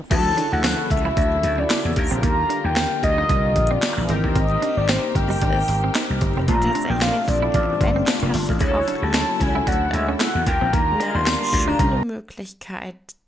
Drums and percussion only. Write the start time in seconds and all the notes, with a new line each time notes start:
0.11 kick, closed hi-hat, crash
0.38 closed hi-hat
0.64 snare, clap, closed hi-hat, tambourine
0.91 kick, closed hi-hat
1.17 kick, closed hi-hat
1.43 closed hi-hat
1.70 snare, clap, closed hi-hat, tambourine
1.96 kick, closed hi-hat
2.23 kick, closed hi-hat
2.50 closed hi-hat
2.76 snare, clap, closed hi-hat, tambourine
3.03 kick, closed hi-hat
3.29 kick, closed hi-hat
3.56 kick, closed hi-hat
3.82 snare, clap, closed hi-hat, tambourine
4.09 closed hi-hat
4.24 kick
4.35 kick, closed hi-hat
4.62 closed hi-hat
4.88 snare, clap, closed hi-hat, tambourine
5.15 kick, closed hi-hat
5.41 kick, closed hi-hat
5.68 closed hi-hat
5.95 snare, clap, closed hi-hat, tambourine
6.21 kick, closed hi-hat
6.48 kick, closed hi-hat
6.75 closed hi-hat
7.01 snare, clap, closed hi-hat, tambourine
7.28 kick, closed hi-hat
7.54 kick, closed hi-hat
7.81 kick, closed hi-hat
8.07 snare, clap, closed hi-hat, tambourine
8.34 open hi-hat
8.49 kick
8.60 kick, closed hi-hat
8.88 closed hi-hat
9.14 snare, clap, closed hi-hat, tambourine
9.40 kick, closed hi-hat
9.67 kick, closed hi-hat
9.94 closed hi-hat
10.20 snare, clap, closed hi-hat, tambourine
10.46 kick, closed hi-hat
10.73 kick, closed hi-hat
11.00 closed hi-hat
11.26 snare, clap, closed hi-hat, tambourine
11.53 kick, closed hi-hat
11.79 kick, closed hi-hat